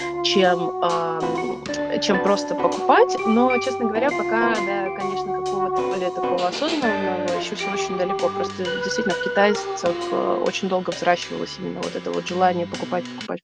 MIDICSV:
0, 0, Header, 1, 5, 480
1, 0, Start_track
1, 0, Tempo, 455581
1, 1428, Time_signature, 4, 2, 24, 8
1, 13987, End_track
2, 0, Start_track
2, 0, Title_t, "Tonewheel organ"
2, 0, Program_c, 0, 16
2, 3, Note_on_c, 0, 65, 76
2, 480, Note_on_c, 0, 66, 83
2, 490, Note_off_c, 0, 65, 0
2, 1294, Note_on_c, 0, 65, 82
2, 1300, Note_off_c, 0, 66, 0
2, 1444, Note_off_c, 0, 65, 0
2, 1451, Note_on_c, 0, 66, 93
2, 1591, Note_off_c, 0, 66, 0
2, 1776, Note_on_c, 0, 62, 82
2, 2248, Note_off_c, 0, 62, 0
2, 2260, Note_on_c, 0, 62, 99
2, 2891, Note_on_c, 0, 66, 95
2, 2902, Note_off_c, 0, 62, 0
2, 3327, Note_off_c, 0, 66, 0
2, 3363, Note_on_c, 0, 67, 104
2, 3656, Note_off_c, 0, 67, 0
2, 3690, Note_on_c, 0, 67, 110
2, 4128, Note_off_c, 0, 67, 0
2, 4332, Note_on_c, 0, 65, 88
2, 4768, Note_off_c, 0, 65, 0
2, 4823, Note_on_c, 0, 65, 87
2, 5107, Note_off_c, 0, 65, 0
2, 5119, Note_on_c, 0, 67, 89
2, 5275, Note_on_c, 0, 66, 88
2, 5278, Note_off_c, 0, 67, 0
2, 6671, Note_off_c, 0, 66, 0
2, 7206, Note_on_c, 0, 62, 77
2, 7683, Note_on_c, 0, 65, 86
2, 7693, Note_off_c, 0, 62, 0
2, 7826, Note_off_c, 0, 65, 0
2, 8011, Note_on_c, 0, 67, 100
2, 8921, Note_off_c, 0, 67, 0
2, 9123, Note_on_c, 0, 71, 95
2, 9577, Note_off_c, 0, 71, 0
2, 9590, Note_on_c, 0, 71, 93
2, 9909, Note_on_c, 0, 70, 79
2, 9923, Note_off_c, 0, 71, 0
2, 10053, Note_on_c, 0, 67, 77
2, 10075, Note_off_c, 0, 70, 0
2, 10376, Note_on_c, 0, 65, 75
2, 10395, Note_off_c, 0, 67, 0
2, 10982, Note_off_c, 0, 65, 0
2, 13987, End_track
3, 0, Start_track
3, 0, Title_t, "Hollow-body jazz guitar"
3, 0, Program_c, 1, 26
3, 1285, Note_on_c, 1, 50, 52
3, 1292, Note_on_c, 1, 60, 55
3, 1295, Note_on_c, 1, 66, 54
3, 1297, Note_on_c, 1, 71, 58
3, 1419, Note_off_c, 1, 50, 0
3, 1423, Note_off_c, 1, 60, 0
3, 1425, Note_off_c, 1, 66, 0
3, 1426, Note_off_c, 1, 71, 0
3, 2240, Note_on_c, 1, 50, 59
3, 2243, Note_on_c, 1, 60, 65
3, 2249, Note_on_c, 1, 66, 61
3, 2252, Note_on_c, 1, 71, 75
3, 2377, Note_off_c, 1, 50, 0
3, 2378, Note_off_c, 1, 60, 0
3, 2382, Note_off_c, 1, 66, 0
3, 2383, Note_off_c, 1, 71, 0
3, 2718, Note_on_c, 1, 50, 61
3, 2725, Note_on_c, 1, 60, 62
3, 2732, Note_on_c, 1, 66, 67
3, 2733, Note_on_c, 1, 71, 59
3, 2856, Note_off_c, 1, 50, 0
3, 2859, Note_off_c, 1, 60, 0
3, 2863, Note_off_c, 1, 66, 0
3, 2864, Note_off_c, 1, 71, 0
3, 4161, Note_on_c, 1, 53, 60
3, 4166, Note_on_c, 1, 59, 66
3, 4176, Note_on_c, 1, 64, 59
3, 4298, Note_off_c, 1, 53, 0
3, 4300, Note_off_c, 1, 59, 0
3, 4305, Note_off_c, 1, 64, 0
3, 4643, Note_on_c, 1, 53, 58
3, 4653, Note_on_c, 1, 59, 60
3, 4656, Note_on_c, 1, 64, 64
3, 4779, Note_off_c, 1, 53, 0
3, 4784, Note_off_c, 1, 59, 0
3, 4785, Note_off_c, 1, 64, 0
3, 6086, Note_on_c, 1, 50, 61
3, 6088, Note_on_c, 1, 60, 65
3, 6095, Note_on_c, 1, 66, 67
3, 6097, Note_on_c, 1, 71, 63
3, 6221, Note_off_c, 1, 50, 0
3, 6222, Note_off_c, 1, 60, 0
3, 6226, Note_off_c, 1, 66, 0
3, 6226, Note_off_c, 1, 71, 0
3, 6561, Note_on_c, 1, 50, 59
3, 6568, Note_on_c, 1, 60, 68
3, 6570, Note_on_c, 1, 66, 63
3, 6574, Note_on_c, 1, 71, 64
3, 6699, Note_off_c, 1, 50, 0
3, 6702, Note_off_c, 1, 60, 0
3, 6703, Note_off_c, 1, 66, 0
3, 6705, Note_off_c, 1, 71, 0
3, 13987, End_track
4, 0, Start_track
4, 0, Title_t, "Tonewheel organ"
4, 0, Program_c, 2, 16
4, 0, Note_on_c, 2, 38, 76
4, 423, Note_off_c, 2, 38, 0
4, 465, Note_on_c, 2, 33, 76
4, 1226, Note_off_c, 2, 33, 0
4, 1278, Note_on_c, 2, 45, 63
4, 1421, Note_off_c, 2, 45, 0
4, 1427, Note_on_c, 2, 38, 79
4, 2345, Note_off_c, 2, 38, 0
4, 2389, Note_on_c, 2, 33, 76
4, 3307, Note_off_c, 2, 33, 0
4, 3344, Note_on_c, 2, 31, 83
4, 4264, Note_off_c, 2, 31, 0
4, 4305, Note_on_c, 2, 38, 75
4, 4753, Note_off_c, 2, 38, 0
4, 4795, Note_on_c, 2, 39, 72
4, 5239, Note_off_c, 2, 39, 0
4, 5273, Note_on_c, 2, 38, 80
4, 6189, Note_off_c, 2, 38, 0
4, 6227, Note_on_c, 2, 33, 73
4, 7147, Note_off_c, 2, 33, 0
4, 7191, Note_on_c, 2, 43, 79
4, 7657, Note_off_c, 2, 43, 0
4, 7671, Note_on_c, 2, 41, 89
4, 8137, Note_off_c, 2, 41, 0
4, 8149, Note_on_c, 2, 40, 72
4, 8616, Note_off_c, 2, 40, 0
4, 8630, Note_on_c, 2, 43, 81
4, 9096, Note_off_c, 2, 43, 0
4, 9110, Note_on_c, 2, 38, 83
4, 9577, Note_off_c, 2, 38, 0
4, 9586, Note_on_c, 2, 36, 84
4, 10055, Note_off_c, 2, 36, 0
4, 10066, Note_on_c, 2, 35, 77
4, 10535, Note_off_c, 2, 35, 0
4, 10554, Note_on_c, 2, 33, 83
4, 11019, Note_off_c, 2, 33, 0
4, 11028, Note_on_c, 2, 35, 78
4, 11496, Note_off_c, 2, 35, 0
4, 11506, Note_on_c, 2, 36, 92
4, 11975, Note_off_c, 2, 36, 0
4, 11984, Note_on_c, 2, 38, 73
4, 12454, Note_off_c, 2, 38, 0
4, 12463, Note_on_c, 2, 41, 88
4, 12934, Note_off_c, 2, 41, 0
4, 12946, Note_on_c, 2, 43, 79
4, 13415, Note_off_c, 2, 43, 0
4, 13431, Note_on_c, 2, 47, 86
4, 13897, Note_off_c, 2, 47, 0
4, 13912, Note_on_c, 2, 45, 72
4, 13987, Note_off_c, 2, 45, 0
4, 13987, End_track
5, 0, Start_track
5, 0, Title_t, "Drums"
5, 304, Note_on_c, 9, 46, 33
5, 409, Note_off_c, 9, 46, 0
5, 461, Note_on_c, 9, 46, 41
5, 465, Note_on_c, 9, 36, 31
5, 567, Note_off_c, 9, 46, 0
5, 570, Note_off_c, 9, 36, 0
5, 940, Note_on_c, 9, 42, 49
5, 945, Note_on_c, 9, 37, 54
5, 1045, Note_off_c, 9, 42, 0
5, 1051, Note_off_c, 9, 37, 0
5, 1265, Note_on_c, 9, 46, 35
5, 1370, Note_off_c, 9, 46, 0
5, 1425, Note_on_c, 9, 46, 42
5, 1428, Note_on_c, 9, 36, 31
5, 1530, Note_off_c, 9, 46, 0
5, 1533, Note_off_c, 9, 36, 0
5, 1743, Note_on_c, 9, 51, 60
5, 1750, Note_on_c, 9, 36, 66
5, 1849, Note_off_c, 9, 51, 0
5, 1855, Note_off_c, 9, 36, 0
5, 2383, Note_on_c, 9, 46, 42
5, 2388, Note_on_c, 9, 36, 32
5, 2489, Note_off_c, 9, 46, 0
5, 2493, Note_off_c, 9, 36, 0
5, 2862, Note_on_c, 9, 42, 50
5, 2867, Note_on_c, 9, 37, 53
5, 2968, Note_off_c, 9, 42, 0
5, 2973, Note_off_c, 9, 37, 0
5, 3342, Note_on_c, 9, 46, 41
5, 3347, Note_on_c, 9, 36, 31
5, 3447, Note_off_c, 9, 46, 0
5, 3453, Note_off_c, 9, 36, 0
5, 3827, Note_on_c, 9, 42, 49
5, 3932, Note_off_c, 9, 42, 0
5, 4302, Note_on_c, 9, 46, 43
5, 4308, Note_on_c, 9, 36, 32
5, 4408, Note_off_c, 9, 46, 0
5, 4413, Note_off_c, 9, 36, 0
5, 4789, Note_on_c, 9, 42, 53
5, 4794, Note_on_c, 9, 37, 59
5, 4894, Note_off_c, 9, 42, 0
5, 4900, Note_off_c, 9, 37, 0
5, 5267, Note_on_c, 9, 46, 39
5, 5270, Note_on_c, 9, 36, 31
5, 5373, Note_off_c, 9, 46, 0
5, 5375, Note_off_c, 9, 36, 0
5, 5747, Note_on_c, 9, 42, 47
5, 5852, Note_off_c, 9, 42, 0
5, 6071, Note_on_c, 9, 46, 37
5, 6177, Note_off_c, 9, 46, 0
5, 6226, Note_on_c, 9, 46, 42
5, 6230, Note_on_c, 9, 36, 31
5, 6332, Note_off_c, 9, 46, 0
5, 6335, Note_off_c, 9, 36, 0
5, 6712, Note_on_c, 9, 38, 42
5, 6817, Note_off_c, 9, 38, 0
5, 6869, Note_on_c, 9, 38, 53
5, 6974, Note_off_c, 9, 38, 0
5, 7031, Note_on_c, 9, 38, 66
5, 7136, Note_off_c, 9, 38, 0
5, 7186, Note_on_c, 9, 49, 62
5, 7188, Note_on_c, 9, 36, 63
5, 7291, Note_off_c, 9, 49, 0
5, 7294, Note_off_c, 9, 36, 0
5, 7666, Note_on_c, 9, 44, 50
5, 7666, Note_on_c, 9, 51, 62
5, 7670, Note_on_c, 9, 36, 19
5, 7771, Note_off_c, 9, 44, 0
5, 7771, Note_off_c, 9, 51, 0
5, 7776, Note_off_c, 9, 36, 0
5, 7993, Note_on_c, 9, 51, 57
5, 8098, Note_off_c, 9, 51, 0
5, 8151, Note_on_c, 9, 36, 20
5, 8256, Note_off_c, 9, 36, 0
5, 8626, Note_on_c, 9, 44, 55
5, 8626, Note_on_c, 9, 51, 61
5, 8630, Note_on_c, 9, 36, 20
5, 8732, Note_off_c, 9, 44, 0
5, 8732, Note_off_c, 9, 51, 0
5, 8736, Note_off_c, 9, 36, 0
5, 8952, Note_on_c, 9, 51, 41
5, 9057, Note_off_c, 9, 51, 0
5, 9111, Note_on_c, 9, 36, 21
5, 9111, Note_on_c, 9, 51, 52
5, 9216, Note_off_c, 9, 36, 0
5, 9217, Note_off_c, 9, 51, 0
5, 9585, Note_on_c, 9, 44, 47
5, 9585, Note_on_c, 9, 51, 59
5, 9589, Note_on_c, 9, 36, 18
5, 9691, Note_off_c, 9, 44, 0
5, 9691, Note_off_c, 9, 51, 0
5, 9694, Note_off_c, 9, 36, 0
5, 10058, Note_on_c, 9, 51, 58
5, 10066, Note_on_c, 9, 36, 19
5, 10164, Note_off_c, 9, 51, 0
5, 10172, Note_off_c, 9, 36, 0
5, 10384, Note_on_c, 9, 51, 68
5, 10389, Note_on_c, 9, 36, 77
5, 10489, Note_off_c, 9, 51, 0
5, 10494, Note_off_c, 9, 36, 0
5, 10543, Note_on_c, 9, 44, 52
5, 10648, Note_off_c, 9, 44, 0
5, 11020, Note_on_c, 9, 51, 53
5, 11025, Note_on_c, 9, 36, 21
5, 11126, Note_off_c, 9, 51, 0
5, 11131, Note_off_c, 9, 36, 0
5, 11502, Note_on_c, 9, 44, 51
5, 11502, Note_on_c, 9, 51, 59
5, 11504, Note_on_c, 9, 36, 23
5, 11607, Note_off_c, 9, 44, 0
5, 11607, Note_off_c, 9, 51, 0
5, 11610, Note_off_c, 9, 36, 0
5, 11821, Note_on_c, 9, 51, 63
5, 11927, Note_off_c, 9, 51, 0
5, 11982, Note_on_c, 9, 36, 23
5, 12088, Note_off_c, 9, 36, 0
5, 12459, Note_on_c, 9, 44, 57
5, 12459, Note_on_c, 9, 51, 58
5, 12464, Note_on_c, 9, 36, 19
5, 12564, Note_off_c, 9, 44, 0
5, 12564, Note_off_c, 9, 51, 0
5, 12570, Note_off_c, 9, 36, 0
5, 12784, Note_on_c, 9, 51, 40
5, 12889, Note_off_c, 9, 51, 0
5, 12940, Note_on_c, 9, 51, 54
5, 12946, Note_on_c, 9, 36, 23
5, 13045, Note_off_c, 9, 51, 0
5, 13052, Note_off_c, 9, 36, 0
5, 13425, Note_on_c, 9, 44, 45
5, 13425, Note_on_c, 9, 51, 59
5, 13429, Note_on_c, 9, 36, 23
5, 13530, Note_off_c, 9, 44, 0
5, 13530, Note_off_c, 9, 51, 0
5, 13535, Note_off_c, 9, 36, 0
5, 13751, Note_on_c, 9, 51, 42
5, 13856, Note_off_c, 9, 51, 0
5, 13913, Note_on_c, 9, 36, 20
5, 13914, Note_on_c, 9, 51, 61
5, 13987, Note_off_c, 9, 36, 0
5, 13987, Note_off_c, 9, 51, 0
5, 13987, End_track
0, 0, End_of_file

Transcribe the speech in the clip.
чем, чем просто покупать. Но, честно говоря, пока, да, конечно, какого-то более такого осознанного еще все очень далеко. Просто действительно в китайцах э, очень долго взращивалось именно вот это вот желание покупать, покупать,